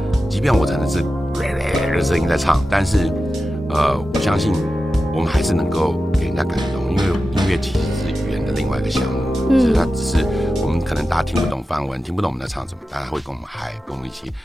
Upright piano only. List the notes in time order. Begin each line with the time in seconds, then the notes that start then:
Already playing: G#2 C4 F#4 G#4 D#5
0.53 C#3 C#4 F4 C5 D5
0.62 D#5
1.73 C#3 C#4 G#4 A#4 E5
2.94 D#3 C4 D#4 G#4 D#5
4.13 D#3 A#3 D#4 G#4 C#5
5.34 G#3 F4 G4 D#5
7.74 G#2 G#3 A#3 G4 A#4
7.81 C4
8.94 C3 G3 C4 E4 G#4
9.02 A#4
10.14 G#3 D#4 G4 A#4
11.35 A3 F4 F#4 D#5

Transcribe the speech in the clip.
即便我可能是的声音在唱，但是，呃，我相信我们还是能够给人家感动，因为音乐其实只是语言的另外一个项目，嗯，只是它只是我们可能大家听不懂梵文，听不懂我们在唱什么，大家会跟我们嗨，跟我们一起，